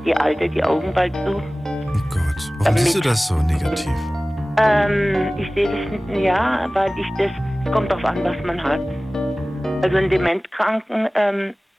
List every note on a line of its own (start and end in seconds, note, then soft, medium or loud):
0.00 0.29 D2 medium
0.00 0.10 C3 medium
0.14 0.30 D#4 medium
0.14 0.30 A#4 medium
0.14 0.30 D5 medium
0.14 0.30 G5 medium
0.36 0.60 D#2 medium
0.64 0.83 F2 medium
0.64 0.79 D#4 medium
0.64 0.80 A#4 medium
0.64 0.80 D5 medium
0.64 0.80 F5 medium
0.86 1.29 C2 medium
1.14 1.29 D#4 medium
1.14 1.30 A#4 medium
1.14 1.30 D5 medium
1.14 1.30 G5 medium
1.36 1.86 D2 medium
1.36 2.11 D3 medium
1.65 1.80 D4 medium
1.65 1.80 A4 medium
1.65 1.81 C5 medium
1.65 1.80 G5 medium
1.86 2.29 C2 loud
1.86 2.14 D6 medium
2.16 2.63 G6 medium
2.36 2.60 D2 medium
2.36 3.11 D3 medium
2.65 2.83 C2 medium
2.65 2.81 D#4 medium
2.65 2.81 C5 medium
2.65 2.81 D5 medium
2.65 2.80 F#5 medium
2.88 3.14 A5 medium
3.15 3.62 F#5 medium
3.36 3.79 F2 loud
3.65 3.80 D#4 medium
3.65 3.80 A#4 medium
3.65 3.80 C5 medium
3.65 3.81 F5 medium
3.86 4.29 D#2 loud
3.86 4.14 A#5 medium
4.15 4.62 F5 medium
4.37 4.61 D2 loud
4.37 5.11 D3 medium
4.64 4.83 D#2 loud
4.64 4.81 D4 medium
4.64 4.81 F#4 medium
4.64 4.81 C5 medium
4.64 4.81 D#5 medium
4.87 5.29 F#1 loud
5.15 5.30 D4 medium
5.15 5.30 F#4 medium
5.15 5.30 C5 medium
5.15 5.30 F#5 loud
5.36 5.79 G1 loud
5.36 6.11 G2 medium
5.64 5.80 D4 medium
5.64 5.80 G4 medium
5.64 5.80 A#4 medium
5.64 5.81 F5 medium
5.87 6.29 A#1 loud
6.14 6.30 D4 medium
6.14 6.30 G4 medium
6.14 6.30 A#4 medium
6.14 6.31 D5 medium
6.37 6.79 D2 medium
6.65 6.86 D6 medium
6.87 7.29 A#1 medium
6.87 7.14 A#5 medium
7.16 7.63 G5 medium
7.37 7.79 C2 loud
7.37 8.11 C3 medium
7.66 7.81 C4 medium
7.66 7.81 D#4 medium
7.66 7.81 A#4 medium
7.66 7.81 D5 loud
7.87 8.29 A#1 loud
8.15 8.31 C4 medium
8.15 8.31 D#4 medium
8.15 8.31 A#4 medium
8.15 8.31 D5 medium
8.37 8.80 G1 medium
8.65 8.81 C4 medium
8.65 8.81 D#4 medium
8.65 8.81 A#4 medium
8.65 8.81 D5 medium
8.87 9.29 C2 loud
9.14 9.30 C4 medium
9.14 9.30 D#4 medium
9.14 9.30 A#4 medium
9.14 9.30 D5 medium
9.37 9.79 D2 loud
9.37 10.11 D3 medium
9.64 9.80 C4 medium
9.64 9.80 F#4 medium
9.64 9.80 A#4 medium
9.64 9.80 D#5 medium
9.87 10.28 C2 medium
10.15 10.28 C4 medium
10.15 10.28 F#4 medium
10.15 10.28 A#4 medium
10.15 10.28 D#5 medium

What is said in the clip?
die Alte die Augen bald zu. Gott, warum Damit- siehst du das so negativ? Ähm, ich sehe das, ja, weil ich das, es kommt darauf an, was man hat. Also einen Dementkranken ähm,